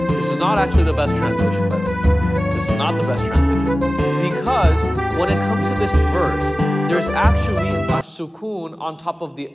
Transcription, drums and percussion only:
0.09 pandeiro medium
0.09 shaker medium
0.09 surdo soft
0.26 pandeiro soft
0.26 shaker soft
0.41 pandeiro medium
0.56 pandeiro medium
0.56 shaker medium
0.56 surdo soft
0.74 pandeiro medium
0.74 shaker medium
0.74 surdo medium
0.91 pandeiro soft
0.91 shaker soft
1.05 pandeiro soft
1.05 shaker medium
1.21 pandeiro medium
1.21 shaker medium
1.21 surdo soft
1.39 pandeiro medium
1.39 shaker medium
1.39 surdo soft
1.56 pandeiro soft
1.56 shaker soft
1.71 pandeiro medium
1.86 pandeiro medium
1.86 shaker medium
1.86 surdo soft
2.04 pandeiro medium
2.04 shaker medium
2.04 surdo medium
2.21 pandeiro soft
2.21 shaker soft
2.36 pandeiro medium
2.36 shaker medium
2.51 pandeiro medium
2.51 shaker medium
2.51 surdo soft
2.69 pandeiro medium
2.69 shaker medium
2.69 surdo medium
2.86 pandeiro soft
2.86 shaker soft
3.01 pandeiro medium
3.17 pandeiro medium
3.17 shaker medium
3.17 surdo soft
3.35 pandeiro medium
3.35 shaker medium
3.35 surdo medium
3.52 pandeiro soft
3.52 shaker soft
3.67 pandeiro soft
3.67 shaker medium
3.81 pandeiro medium
3.81 shaker medium
3.81 surdo soft
3.99 pandeiro medium
3.99 shaker medium
3.99 surdo medium
4.16 pandeiro soft
4.16 shaker soft
4.31 pandeiro medium
4.46 pandeiro medium
4.46 shaker medium
4.46 surdo soft
4.63 pandeiro medium
4.63 shaker medium
4.63 surdo medium
4.80 pandeiro soft
4.80 shaker soft
4.95 pandeiro medium
5.11 pandeiro medium
5.11 shaker medium
5.11 surdo soft
5.28 pandeiro medium
5.28 shaker medium
5.28 surdo medium
5.45 pandeiro soft
5.45 shaker soft
5.60 pandeiro medium
5.76 pandeiro medium
5.76 shaker medium
5.76 surdo soft
5.94 pandeiro medium
5.94 shaker medium
5.94 surdo medium
6.11 pandeiro soft
6.11 shaker soft
6.26 pandeiro medium
6.26 surdo soft
6.41 pandeiro medium
6.41 shaker medium
6.41 surdo soft
6.59 pandeiro medium
6.59 shaker medium
6.59 surdo soft
6.76 pandeiro soft
6.76 shaker soft
6.91 pandeiro medium
7.06 pandeiro medium
7.06 shaker medium
7.06 surdo soft
7.24 pandeiro medium
7.24 shaker medium
7.24 surdo medium
7.41 pandeiro soft
7.41 shaker soft
7.55 pandeiro medium
7.55 shaker medium
7.71 pandeiro medium
7.71 shaker medium
7.71 surdo soft
7.89 pandeiro medium
7.89 shaker medium
7.89 surdo medium

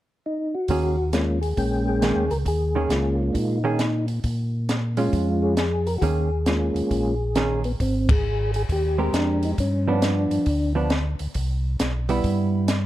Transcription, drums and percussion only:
0.68 kick soft
0.68 open hi-hat soft
1.13 snare soft
1.13 closed hi-hat soft
1.43 open hi-hat soft
1.57 kick soft
1.57 open hi-hat soft
2.02 snare soft
2.02 closed hi-hat soft
2.31 open hi-hat soft
2.46 kick soft
2.46 open hi-hat soft
2.90 snare soft
2.90 closed hi-hat soft
3.35 kick soft
3.35 open hi-hat soft
3.79 snare soft
3.79 closed hi-hat soft
4.08 open hi-hat soft
4.24 kick soft
4.24 open hi-hat soft
4.69 snare soft
4.69 closed hi-hat soft
4.97 open hi-hat soft
5.13 kick soft
5.13 open hi-hat soft
5.57 snare soft
5.57 closed hi-hat soft
5.87 open hi-hat soft
6.02 kick soft
6.02 open hi-hat soft
6.46 snare soft
6.46 closed hi-hat soft
6.76 open hi-hat soft
6.91 kick soft
6.91 open hi-hat soft
7.35 snare medium
7.35 closed hi-hat soft
7.64 open hi-hat soft
7.80 kick soft
7.80 open hi-hat soft
8.09 kick medium
8.09 ride medium
8.54 open hi-hat soft
8.69 kick soft
8.69 open hi-hat soft
9.14 snare medium
9.14 closed hi-hat soft
9.43 open hi-hat soft
9.58 kick soft
9.58 open hi-hat soft
10.02 snare medium
10.02 closed hi-hat soft
10.31 open hi-hat soft
10.46 kick soft
10.46 open hi-hat soft
10.90 snare medium
10.90 closed hi-hat soft
11.19 open hi-hat soft
11.34 kick soft
11.34 open hi-hat soft
11.80 snare medium
11.80 closed hi-hat soft
12.09 open hi-hat soft
12.24 kick soft
12.24 open hi-hat soft
12.68 snare medium
12.68 closed hi-hat soft

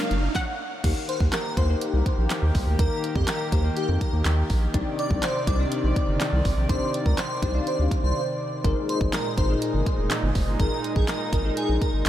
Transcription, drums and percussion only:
0.11 closed hi-hat medium
0.35 kick loud
0.35 snare medium
0.84 kick loud
0.84 closed hi-hat medium
0.84 crash loud
1.09 closed hi-hat medium
1.20 kick loud
1.33 snare medium
1.33 clap loud
1.33 closed hi-hat medium
1.57 kick loud
1.57 closed hi-hat medium
1.81 closed hi-hat medium
2.06 kick loud
2.06 closed hi-hat medium
2.30 snare medium
2.30 clap loud
2.30 closed hi-hat medium
2.55 kick medium
2.55 open hi-hat medium
2.79 kick loud
2.79 closed hi-hat medium
3.04 closed hi-hat medium
3.16 kick loud
3.28 snare medium
3.28 clap loud
3.28 closed hi-hat medium
3.52 kick loud
3.52 closed hi-hat medium
3.77 closed hi-hat medium
4.01 kick loud
4.01 closed hi-hat medium
4.25 snare medium
4.25 clap loud
4.25 closed hi-hat medium
4.50 kick medium
4.50 open hi-hat medium
4.74 kick loud
4.74 closed hi-hat medium
4.99 closed hi-hat medium
5.11 kick loud
5.23 snare medium
5.23 clap loud
5.23 closed hi-hat medium
5.47 kick loud
5.47 closed hi-hat medium
5.72 closed hi-hat medium
5.96 kick loud
5.96 closed hi-hat medium
6.20 snare medium
6.20 clap loud
6.20 closed hi-hat medium
6.45 kick medium
6.45 open hi-hat medium
6.69 kick loud
6.69 closed hi-hat medium
6.94 closed hi-hat medium
7.06 kick loud
7.18 snare medium
7.18 clap loud
7.18 closed hi-hat medium
7.42 kick loud
7.42 closed hi-hat medium
7.67 closed hi-hat medium
7.91 kick loud
7.91 closed hi-hat medium
8.64 kick loud
8.64 closed hi-hat medium
8.89 closed hi-hat medium
9.01 kick loud
9.13 snare medium
9.13 clap loud
9.13 closed hi-hat medium
9.38 kick loud
9.38 closed hi-hat medium
9.62 closed hi-hat loud
9.86 kick loud
9.86 closed hi-hat medium
10.10 snare medium
10.10 clap loud
10.10 closed hi-hat medium
10.35 kick medium
10.35 open hi-hat medium
10.60 kick loud
10.60 closed hi-hat medium
10.84 closed hi-hat medium
10.96 kick loud
11.08 snare medium
11.08 clap loud
11.08 closed hi-hat loud
11.33 kick loud
11.33 closed hi-hat medium
11.57 closed hi-hat loud
11.82 kick loud
11.82 closed hi-hat medium

